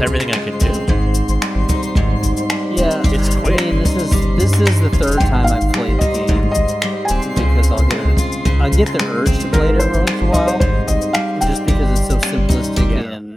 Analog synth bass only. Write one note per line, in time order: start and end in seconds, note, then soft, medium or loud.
0.07 0.16 C#2 medium
0.62 0.70 G#1 medium
0.88 1.22 G#1 medium
1.28 1.38 G#1 medium
1.55 1.64 G#1 medium
1.96 2.14 G#1 medium
2.23 2.32 G#1 medium
2.77 2.86 D#1 medium
3.04 3.38 G1 medium
3.45 3.54 G1 medium
3.71 3.81 G1 medium
4.12 4.40 G1 medium
4.38 4.86 G2 medium
4.93 5.02 G1 medium
5.07 5.16 F1 medium
5.20 5.54 G#1 medium
5.61 5.70 G#1 medium
5.88 5.97 G#1 medium
6.29 6.47 G#1 medium
6.57 6.65 G#1 medium
7.10 7.19 D#1 medium
7.37 7.70 C#2 loud
7.78 7.87 C#2 loud
8.04 8.14 C#2 medium
8.45 8.63 C#2 medium
8.72 8.81 C#2 medium
9.27 9.35 G#1 medium
9.53 9.87 G#1 medium
9.94 10.03 G#1 medium
10.21 10.30 G#1 medium
10.61 10.79 G#1 medium
10.88 10.97 G#1 medium
11.42 11.51 D#1 medium
11.68 12.02 G1 medium
12.09 12.19 G1 loud
12.37 12.46 G1 medium
12.77 12.96 G1 medium